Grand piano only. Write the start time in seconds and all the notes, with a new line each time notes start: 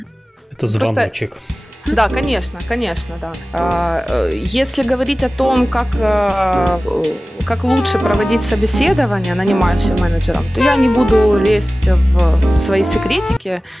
2.09 A#3 C4 D#4 G4
3.57 A#3 C#4 F4 G4
5.42 A#3 C4 D#4 G4
5.93 A#3 D4 F4 A4
6.53 C3 A#3 D4 E4 G4
8.00 A3 C4 D#4 G4
8.73 G#3 C4 D4 G#4
9.47 G#3 C4 D4 F4
9.84 G#3 C4 D4 F4
10.94 A3 C4 D#4 G4
11.31 A3 C4 D#4 G4
12.42 A3 C4 D#4 G4
12.78 A3 C4 D#4 F4